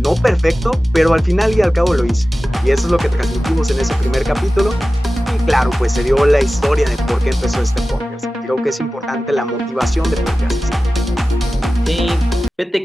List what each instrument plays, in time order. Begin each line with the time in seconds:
Already playing: synth drone A#2
0.04 analog synth bass A#1, open hi-hat
0.16 analog synth bass A#1, closed hi-hat
0.27 kick, closed hi-hat
0.39 closed hi-hat
0.50 analog synth bass F1, open hi-hat
0.62 analog synth bass F1, closed hi-hat
0.73 kick, closed hi-hat
0.85 closed hi-hat
0.95 analog synth bass A#1, cross-stick, open hi-hat
1.07 analog synth bass A#1, closed hi-hat
1.18 kick, closed hi-hat
1.30 closed hi-hat
1.41 analog synth bass A#1, cross-stick, open hi-hat
1.53 analog synth bass A#1, closed hi-hat
1.64 kick, closed hi-hat
1.76 closed hi-hat
1.87 analog synth bass A#1, kick, open hi-hat
1.98 analog synth bass A#1, closed hi-hat
2.09 kick, closed hi-hat
2.21 closed hi-hat
2.32 analog synth bass F1, open hi-hat
2.44 analog synth bass F1, cross-stick, closed hi-hat
2.55 kick, clap, closed hi-hat, tambourine
2.66 synth arpeggio sound A#3, closed hi-hat
2.77 analog synth bass A#1, synth arpeggio sound A#3, cross-stick, open hi-hat, tambourine
2.89 analog synth bass A#1, closed hi-hat
3.00 synth arpeggio sound A#3, kick, snare, clap, closed hi-hat, tambourine
3.12 synth arpeggio sound A#4, closed hi-hat
3.23 analog synth bass G#1, synth arpeggio sound A#3, cross-stick, open hi-hat, tambourine
3.35 analog synth bass G#1, closed hi-hat
3.46 synth arpeggio sound A#3, kick, clap, closed hi-hat, tambourine
3.57 synth arpeggio sound A#3, closed hi-hat
3.68 analog synth bass A#1, open hi-hat, tambourine
3.80 analog synth bass A#1, synth arpeggio sound A#3, closed hi-hat
3.91 synth arpeggio sound A#4, kick, snare, clap, closed hi-hat, open hi-hat
4.03 synth arpeggio sound A#3, closed hi-hat
4.14 analog synth bass F1, open hi-hat, tambourine
4.25 analog synth bass F1, synth arpeggio sound A#3, closed hi-hat
4.36 synth arpeggio sound A#3, kick, clap, closed hi-hat, tambourine
4.48 closed hi-hat
4.59 analog synth bass A#1, synth arpeggio sound A#3, cross-stick, open hi-hat, tambourine
4.71 analog synth bass A#1, synth arpeggio sound A#4, snare, closed hi-hat
4.82 synth arpeggio sound A#3, kick, snare, clap, closed hi-hat, tambourine
4.94 snare, closed hi-hat
5.04 analog synth bass A#1, synth arpeggio sound A#3, cross-stick, open hi-hat, tambourine
5.16 analog synth bass A#1, synth arpeggio sound A#3, closed hi-hat
5.27 kick, clap, closed hi-hat, tambourine
5.39 synth arpeggio sound A#3, closed hi-hat
5.50 analog synth bass A#1, synth arpeggio sound A#4, kick, open hi-hat, tambourine
5.62 analog synth bass A#1, synth arpeggio sound A#3, closed hi-hat
5.72 kick, snare, clap, closed hi-hat, tambourine
5.85 synth arpeggio sound A#3, closed hi-hat
5.95 analog synth bass F1, synth arpeggio sound A#3, snare, open hi-hat, tambourine
6.07 analog synth bass F1, closed hi-hat
6.18 synth arpeggio sound A#3, kick, clap, closed hi-hat, tambourine
6.30 synth arpeggio sound A#4, closed hi-hat
6.41 analog synth bass A#1, synth arpeggio sound A#3, cross-stick, open hi-hat, tambourine
6.53 analog synth bass A#1, closed hi-hat
6.64 synth arpeggio sound A#3, kick, snare, clap, closed hi-hat, tambourine
6.75 synth arpeggio sound A#3, closed hi-hat
6.86 analog synth bass G#1, cross-stick, open hi-hat, tambourine
6.98 analog synth bass G#1, synth arpeggio sound A#3, closed hi-hat
7.09 kick, clap, closed hi-hat, tambourine
7.21 synth arpeggio sound A#3, closed hi-hat
7.32 analog synth bass A#1, open hi-hat, tambourine
7.44 analog synth bass A#1, synth arpeggio sound A#3, closed hi-hat
7.54 synth arpeggio sound A#3, kick, snare, clap, closed hi-hat, open hi-hat
7.66 closed hi-hat
7.77 analog synth bass F1, synth arpeggio sound A#3, open hi-hat, tambourine
7.89 analog synth bass F1, synth arpeggio sound A#4, closed hi-hat
8.00 synth arpeggio sound A#3
8.23 synth arpeggio sound A#3
8.35 synth arpeggio sound A#3
8.57 synth arpeggio sound A#3
8.68 synth arpeggio sound A#4
8.80 synth arpeggio sound A#3
8.91 swell
9.03 synth arpeggio sound A#3
9.14 synth arpeggio sound A#3
9.37 synth arpeggio sound A#3
9.48 synth arpeggio sound A#4
9.59 synth arpeggio sound A#3
9.82 synth stab A#3 C#4 F4, synth arpeggio sound A#3, kick, clap, closed hi-hat, tambourine, impact
9.94 closed hi-hat
10.05 analog synth bass A#1, synth arpeggio sound A#3, cross-stick, open hi-hat, tambourine
10.16 analog synth bass A#1, synth stab A#3 C#4 F4, synth arpeggio sound A#3, closed hi-hat
10.27 kick, snare, clap, closed hi-hat, tambourine
10.39 synth arpeggio sound A#3, closed hi-hat
10.50 analog synth bass G#1, synth stab A#3 C#4 F4, synth arpeggio sound A#4, cross-stick, open hi-hat, tambourine
10.62 analog synth bass G#1, synth arpeggio sound A#3, closed hi-hat
10.73 kick, clap, closed hi-hat, tambourine
10.85 synth arpeggio sound A#3, closed hi-hat
10.96 analog synth bass A#1, synth stab A#3 C#4 F4, synth arpeggio sound A#3, open hi-hat, tambourine
11.07 analog synth bass A#1, closed hi-hat
11.18 synth arpeggio sound A#3, kick, snare, clap, closed hi-hat, open hi-hat
11.30 synth stab A#3 C#4 F4, synth arpeggio sound A#4, closed hi-hat
11.41 analog synth bass F1, synth arpeggio sound A#3, open hi-hat, tambourine
11.53 analog synth bass F1, closed hi-hat
11.64 synth stab A#3 C#4 F4, synth arpeggio sound A#3, kick, clap, closed hi-hat, tambourine
11.75 synth arpeggio sound A#3, closed hi-hat
11.86 analog synth bass A#1, cross-stick, open hi-hat, tambourine
11.98 analog synth bass A#1, synth stab A#3 C#4 F4, synth arpeggio sound A#3, snare, closed hi-hat
12.09 synth arpeggio sound A#4, kick, snare, clap, closed hi-hat, tambourine
12.21 synth arpeggio sound A#3, snare, closed hi-hat
12.32 analog synth bass A#1, synth stab A#3 C#4 F4, cross-stick, open hi-hat, tambourine
12.44 analog synth bass A#1, synth arpeggio sound A#3, closed hi-hat